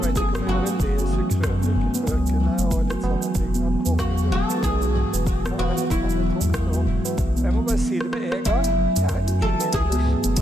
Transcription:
Already playing: ambient pad F#3 A3 C#4 G#5, oud A4
0.02 analog synth bass F#1, steel tongue drum B3, tabla tin, shaker
0.16 steel tongue drum F#3, oud G#4, kick, shaker
0.34 cross-stick, tabla ge, shaker
0.47 analog synth bass F#1, steel tongue drum F#3, oud F#4, tabla na
0.66 steel tongue drum A3, tabla tin, shaker
0.79 analog synth bass F#1, kick, shaker
0.99 steel tongue drum F#4, tabla na, shaker
1.12 steel tongue drum E3
1.30 analog synth bass F#2, tabla ge, shaker
1.44 kick, cross-stick, shaker
1.63 steel tongue drum B3, shaker
1.75 analog synth bass F#1, tabla ge
1.95 steel tongue drum B3, tabla tin, shaker
2.07 analog synth bass C#2, steel tongue drum F#3, kick, shaker
2.26 shaker
2.40 steel tongue drum F#3
2.58 analog synth bass F#1, steel tongue drum A3, shaker
2.71 kick, shaker
2.90 steel tongue drum F#4, cross-stick, shaker
3.03 analog synth bass F#1, steel tongue drum E3, tabla na
3.22 shaker
3.35 analog synth bass E1, ambient pad E3 B3 F#4, kick, shaker
3.54 steel tongue drum B3, shaker
3.86 analog synth bass E2, steel tongue drum B3, shaker
3.99 steel tongue drum F#3, oud F#4, kick, cross-stick, shaker
4.18 shaker
4.31 analog synth bass E1, steel tongue drum F#3, oud A4
4.50 steel tongue drum G#3, tabla tin, shaker
4.63 analog synth bass B1, oud G#4, kick, shaker
4.82 steel tongue drum F#4, shaker
4.95 steel tongue drum E3, tabla ge
5.13 analog synth bass E1, tabla tin, shaker
5.27 kick, shaker
5.46 steel tongue drum B3, cross-stick, tabla ge, shaker
5.58 analog synth bass E1, oud F#4, tabla na
5.78 steel tongue drum B3, tabla tin, shaker
5.90 analog synth bass E1, steel tongue drum F#3, oud E4, kick, shaker
6.08 tabla na, tabla tin, shaker
6.22 steel tongue drum F#3
6.41 analog synth bass E2, steel tongue drum G#3, tabla ge, shaker
6.54 kick, cross-stick, shaker
6.73 steel tongue drum F#4, shaker
6.86 analog synth bass E1, steel tongue drum E3, tabla ge
7.05 tabla tin, shaker
7.18 analog synth bass B1, kick, shaker
7.37 steel tongue drum B3, shaker
7.68 analog synth bass E1, steel tongue drum B3, shaker
8.01 cross-stick
8.13 cross-stick
8.32 cross-stick
8.45 analog synth bass F#1, ambient pad F#3 A3 C#4 G#5, steel tongue drum F#3, oud E4, kick, closed hi-hat, shaker
8.64 closed hi-hat, tabla tin, shaker
8.78 steel tongue drum F#3
8.96 analog synth bass F#2, steel tongue drum A3, closed hi-hat, shaker
9.09 kick, cross-stick, closed hi-hat, shaker
9.28 steel tongue drum F#4, closed hi-hat, shaker
9.41 analog synth bass F#1, steel tongue drum E3, oud A4
9.60 closed hi-hat, tabla tin, shaker
9.73 analog synth bass C#2, oud G#4, kick, closed hi-hat, shaker
9.92 steel tongue drum B3, closed hi-hat, shaker
10.05 tabla tin, tabla ge
10.24 analog synth bass F#1, steel tongue drum B3, closed hi-hat, tabla tin, shaker
10.37 steel tongue drum F#3, kick, closed hi-hat, shaker

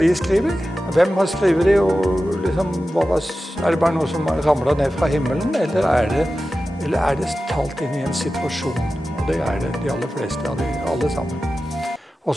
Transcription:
Already playing: fingered electric bass D#2, synth keys G#3 D#4 G4 A#4
0.07 high agogo, shaker
0.21 fingered electric bass F2, clean electric guitar G#4 C5, synth keys C5, kick, shaker
0.36 synth keys D#5, high agogo, shaker
0.47 fingered electric bass A#1, synth keys G#3 D4 F4 F5, clean electric guitar F4 A#4, kick, shaker
0.52 synth keys A#4
0.63 high agogo, shaker
0.77 clean electric guitar A#4 D5, synth keys A#5, cross-stick, shaker
0.92 clean electric guitar G#4 C5, shaker
1.05 synth keys G#4 F5 G5, cross-stick, high agogo, shaker
1.20 synth keys F4 D5, clean electric guitar G4 A#4, shaker
1.33 fingered electric bass D2, synth keys D4 A#4 F5, clean electric guitar A#4 D5, high agogo, shaker
1.48 synth keys C4 G#4, cross-stick, shaker
1.59 fingered electric bass D#2, synth keys G3 C4 D#4, clean electric guitar D#4 G4, kick, high agogo, shaker
1.64 synth keys A#4
1.76 shaker
1.89 clean electric guitar G4 A#4, high agogo, shaker
2.03 fingered electric bass F2, kick, cross-stick, shaker
2.17 shaker
2.32 high agogo, shaker
2.45 fingered electric bass D#2, clean electric guitar G4 A#4, kick, shaker
2.60 high agogo, shaker
2.73 shaker
2.88 high agogo, shaker
3.01 clean electric guitar G#4 C5, kick, cross-stick, shaker
3.16 shaker
3.29 cross-stick, high agogo, shaker
3.44 shaker
3.55 fingered electric bass F2, synth keys G#3 D#4 G4, clean electric guitar F4 G#4, high agogo, shaker
3.60 synth keys A#4
3.72 cross-stick, shaker
3.86 fingered electric bass F2, clean electric guitar G4 A#4, high agogo, shaker
4.00 shaker
4.13 clean electric guitar G#4 C5, high agogo, shaker
4.28 fingered electric bass D#2, kick, cross-stick, shaker
4.42 low woodblock, shaker
4.56 high agogo, shaker
4.69 fingered electric bass F2, clean electric guitar G#4 C5, kick, cross-stick, shaker
4.84 high agogo, shaker
4.96 fingered electric bass A#1, synth keys G#3 D4 F4, clean electric guitar F4 A#4, kick, shaker
5.00 synth keys A#4
5.12 high agogo, shaker
5.26 clean electric guitar A#4 D5, synth keys D#5, cross-stick, shaker
5.41 clean electric guitar G#4 C5, shaker
5.53 synth keys F5, snare, high agogo, low woodblock, shaker
5.68 clean electric guitar G4 A#4, shaker
5.73 mid tom
5.82 fingered electric bass D2, clean electric guitar A#4 D5, synth keys A#5, high agogo, shaker
5.91 floor tom
5.97 shaker
6.07 fingered electric bass D#2, synth keys G3 A#3 C4 D#4, clean electric guitar D#4 G4, flute F5, kick, shaker
6.11 synth keys A4, high agogo
6.19 synth keys A#4
6.25 shaker
6.38 clean electric guitar G4 A#4, open hi-hat, high agogo, shaker
6.52 fingered electric bass F2, flute G5, kick, cross-stick, shaker
6.66 low woodblock, shaker
6.80 high agogo, shaker
6.94 fingered electric bass D#2, clean electric guitar G4 A#4, flute G5, kick, shaker
7.08 high agogo, shaker
7.22 flute F5, shaker
7.36 high agogo, shaker
7.50 clean electric guitar G#4 C5, kick, cross-stick, shaker
7.65 shaker
7.78 flute D#5, cross-stick, high agogo, low woodblock, shaker
7.93 shaker
8.04 fingered electric bass F2, synth keys F3 G#3 A#3 D#4, clean electric guitar F4 G#4, high agogo, shaker
8.09 synth keys G4
8.21 cross-stick, shaker
8.34 fingered electric bass F2, clean electric guitar G4 A#4, flute F5, high agogo, shaker
8.49 shaker
8.62 clean electric guitar G#4 C5, open hi-hat, high agogo, shaker
8.76 fingered electric bass D#2, flute G5, kick, cross-stick, shaker
8.90 low woodblock, shaker
9.05 high agogo, shaker
9.18 fingered electric bass F2, clean electric guitar G#4 C5, flute G5, kick, shaker
9.33 high agogo, shaker
9.44 fingered electric bass A#1, synth keys F3 G#3 A#3 C#4, clean electric guitar F4 A#4, flute F5, kick, shaker
9.49 synth keys G#4
9.54 synth keys D4
9.60 high agogo, shaker
9.74 clean electric guitar A#4 D5, cross-stick, shaker
9.89 clean electric guitar G#4 C5, flute D5, shaker
10.02 cross-stick, high agogo, low woodblock, shaker
10.17 clean electric guitar G4 A#4, shaker
10.30 fingered electric bass D2, clean electric guitar A#4 D5, flute D5, high agogo, shaker
10.45 cross-stick, shaker
10.56 fingered electric bass D#2, synth keys D#3 G3 A#3 C4, clean electric guitar D#4 G4, flute F5, kick, high agogo, shaker
10.61 synth keys G4
10.73 shaker
10.86 clean electric guitar G4 A#4, open hi-hat, high agogo, shaker
11.01 fingered electric bass F2, flute G5, kick, cross-stick, shaker
11.15 low woodblock, shaker
11.29 high agogo, shaker
11.43 fingered electric bass D#2, clean electric guitar G4 A#4, flute G5, kick, shaker
11.57 high agogo, shaker
11.71 flute F5, shaker
11.85 high agogo, shaker

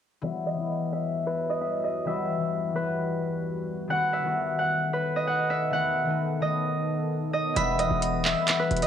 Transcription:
0.22 harp E3 G3 B3 E5, ambient pad E3 G3 F#4
0.26 harp F#4
0.46 harp D#5
0.55 harp E3 G3 B3
0.60 harp E4
0.92 harp E5
1.27 harp B4
1.50 harp D#5
1.61 harp E5
1.84 harp D#5
2.05 harp E3 G3 B3 E5
2.09 harp F#4
2.39 harp E3 G3 B3
2.44 harp F#4
2.73 harp E3 G3 B3 B4
2.77 harp F#4
3.88 harp D#3 A3 B3 F#5, ambient pad D#3 B3 A4
3.92 harp F#4
4.13 harp E5
4.22 harp D#3 A3 B3
4.27 harp F#4
4.59 harp F#5
4.93 harp B4
5.16 harp D#5
5.27 harp F#5
5.50 harp E5
5.70 harp D#3 A3 B3 F#5
5.75 harp F#4
6.05 harp D#3 A3 B3
6.10 harp D#4
6.40 harp D#3 A3 B3 D#5
6.45 harp A4
7.33 harp D#5
7.54 808-style bass E1, harp E3 G3 B3 F#4 E5, ambient pad G3 F#4 E5, synth bell B5, closed hi-hat
7.58 harp B4
7.79 harp D#5, closed hi-hat
7.88 808-style bass E1, harp E3 G3 B3 F#4
7.93 harp B4
8.02 synth bell D#6, closed hi-hat
8.25 harp E5, synth bell E6, clap
8.34 harp E3 G3 B3 F#4
8.39 harp B4
8.48 clap, closed hi-hat
8.59 harp B4
8.71 808-style bass E1, closed hi-hat
8.77 closed hi-hat
8.82 harp D#5, closed hi-hat

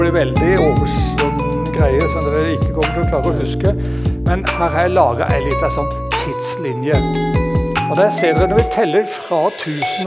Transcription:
Already playing: 808-style bass D#2, tine electric piano C3 C4 D4 D#4 F4 A#4, clean electric guitar C5
0.15 808-style bass C2
0.35 808-style bass B1, tine electric piano B2 E3 A3 B3 C#4 D4, clean electric guitar G#4, kick, closed hi-hat
0.56 clean electric guitar G#4, closed hi-hat
0.76 808-style bass B1, kick, closed hi-hat
0.97 kick, closed hi-hat
1.06 clean electric guitar F#4
1.18 clean electric guitar A4, clap, closed hi-hat
1.39 clean electric guitar B4, closed hi-hat
1.52 closed hi-hat
1.66 closed hi-hat
1.80 808-style bass D2, kick
2.00 clean electric guitar C#5, closed hi-hat
2.22 closed hi-hat
2.41 808-style bass F#2, closed hi-hat
2.62 808-style bass B1, kick, closed hi-hat
2.82 clean electric guitar F5, clap, closed hi-hat
3.03 808-style bass B1, kick, closed hi-hat
3.23 tine electric piano B2 B3 D4 F4 A4, open hi-hat
3.65 808-style bass B1, kick, closed hi-hat
3.85 closed hi-hat
4.05 808-style bass B1, kick, closed hi-hat
4.26 kick, closed hi-hat
4.47 clean electric guitar D5, clap, closed hi-hat
4.67 808-style bass F2, closed hi-hat
4.81 closed hi-hat
4.95 closed hi-hat
5.29 808-style bass B1, clean electric guitar B4, kick, closed hi-hat
5.50 clean electric guitar C#5, closed hi-hat
5.70 closed hi-hat
5.91 closed hi-hat
6.11 clean electric guitar B4, clap, closed hi-hat
6.32 closed hi-hat
6.52 closed hi-hat
6.74 clean electric guitar A4
6.92 808-style bass E1, tine electric piano E3 B3 C#4 D4 F#4 G#4, clean electric guitar G#4, kick, closed hi-hat
7.14 clean electric guitar G#4, closed hi-hat
7.34 808-style bass E1, clean electric guitar B4, kick, closed hi-hat
7.55 kick, closed hi-hat
7.75 808-style bass B2, clean electric guitar G#5, clap, closed hi-hat
7.95 cross-stick, closed hi-hat
8.17 clean electric guitar F#5, closed hi-hat
8.37 808-style bass G#1, kick, cross-stick
8.58 kick, snare, reverse cymbal
9.24 clean electric guitar E5
9.83 clean electric guitar F#5

